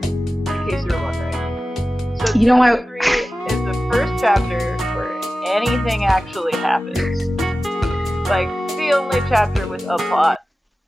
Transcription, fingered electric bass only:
X:1
M:4/4
L:1/16
Q:"Swing 16ths" 1/4=69
K:B
V:1 name="Fingered electric bass" clef=bass
F,,,3 G,,, E,,,3 z F,,,2 G,,, z4 z | B,,,2 A,,, z A,,,3 z3 B,,,2 z4 | F,,,2 E,,, z E,,,3 z3 F,,,2 z4 |]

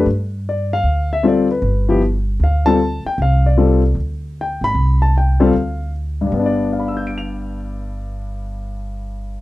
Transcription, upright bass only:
X:1
M:4/4
L:1/8
Q:"Swing" 1/4=153
K:Gmix
V:1 name="Upright bass" clef=bass
G,,4 D,,4 | G,,,4 D,,3 z | C,,4 D,,3 _A,,, | C,,4 D,,4 |
G,,,8- | G,,,8 |]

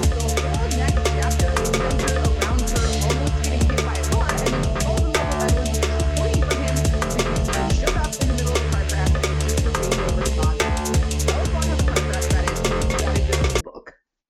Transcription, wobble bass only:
X:1
M:4/4
L:1/8
Q:1/4=176
K:Dm
V:1 name="Wobble bass" clef=bass
z8 | z F,,,3 z4 | z8 | z F,,,3 z2 D,,2 |
z8 | z F,,,3 C,, z3 | z8 | z F,,,3 z2 D,,2 |
z8 | z F,,,3 z4 |]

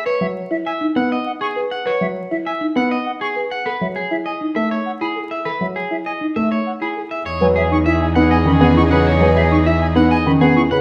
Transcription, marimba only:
X:1
M:3/4
L:1/16
Q:1/4=100
K:Alyd
V:1 name="Marimba"
B z2 E z D z4 B z | B z2 E z D z4 B z | A z2 E z D z3 E A z | A z2 E z D z3 E A z |
[K:E] z B z D E z D z C z E B | z B z D E z D z C z E B |]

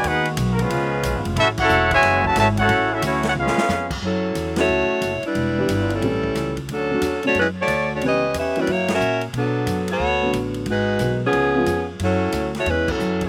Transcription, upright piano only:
X:1
M:4/4
L:1/8
Q:"Swing" 1/4=181
K:F#m
V:1 name="Upright piano"
z8 | z8 | z8 | z3 [F,A,CEA]3 z2 |
z [E,=G,B,D=G] z2 [E,G,A,CE]3 z | z [D,F,A,CF] z [D,F,A,CF] z4 | [E,=G,B,C=G] z2 [E,F,^A,CF] z4 | z4 z [D,F,A,B,F]3 |
z2 [^D,F,G,B,F] z2 [^E,G,B,C^E] z2 | z8 |]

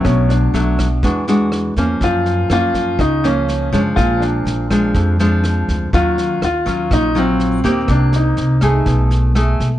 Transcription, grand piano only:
X:1
M:4/4
L:1/8
Q:1/4=122
K:Gblyd
V:1 name="Grand piano"
D =D4 z3 | F2 F2 E D2 D | F =D4 z3 | F2 F2 E C2 C |
=D E4 z3 |]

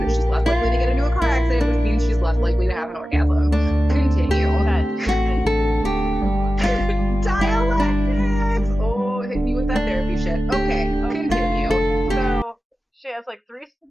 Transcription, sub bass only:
X:1
M:4/4
L:1/16
Q:1/4=78
K:Dm
V:1 name="Sub bass" clef=bass
B,,,3 B,,,3 B,,,8 z2 | D,,3 D,,3 D,,3 z A,,,2 A,,,2 D,,,2 | G,,,3 G,,,3 G,,,8 z2 | D,,,3 D,,,3 D,,,3 z F,,,2 F,,,2 F,,,2 |]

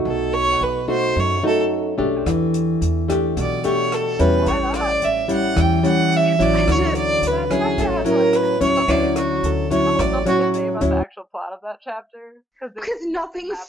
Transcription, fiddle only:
X:1
M:4/4
L:1/8
Q:1/4=109
K:D
V:1 name="Fiddle"
A c B =c ^c A z2 | z4 d c A B | c d e f g f e d | c d B ^G A _B =B c |
d F A c d F z2 |]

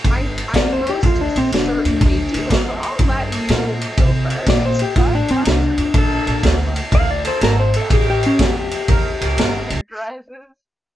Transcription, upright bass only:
X:1
M:4/4
L:1/8
Q:"Swing" 1/4=122
K:Dm
V:1 name="Upright bass" clef=bass
G,,,2 E,,2 D,, B,,, F,,, E,, | D,, D,, F,,2 G,,2 B,,2 | C,2 B,,2 A,, F,, C,, F,, | B,,, B,,, D,,2 D,,2 ^G,,,2 |
A,,,2 F,,2 E,, ^C,, G,,, C,, |]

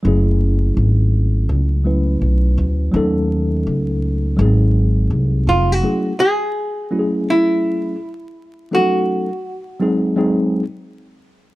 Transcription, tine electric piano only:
X:1
M:4/4
L:1/8
Q:"Swing 16ths" 1/4=83
K:F#m
V:1 name="Tine electric piano"
[F,A,CEG]4- [F,A,CEG] [F,A,CEB]3 | [F,A,C^DA]4 [F,G,B,^B,DG]4 | [F,A,CEG] z2 [F,A,CEFG]3 z2 | [^E,F,A,C^DA] z2 [F,G,^B,DG] [F,G,B,DG] z3 |]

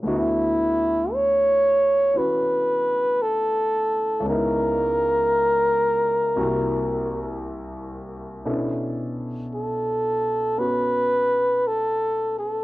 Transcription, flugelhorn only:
X:1
M:4/4
L:1/8
Q:"Swing" 1/4=57
K:D
V:1 name="Flugelhorn"
E2 c2 B2 A2 | _B6 z2 | z2 A2 B2 A A |]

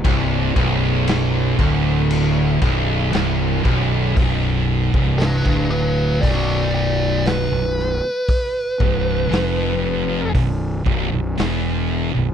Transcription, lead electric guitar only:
X:1
M:4/4
L:1/8
Q:1/4=58
K:Bphr
V:1 name="Lead electric guitar"
z8 | z2 [DB] [DB] [Fd] [Fd] B2- | B4 z4 |]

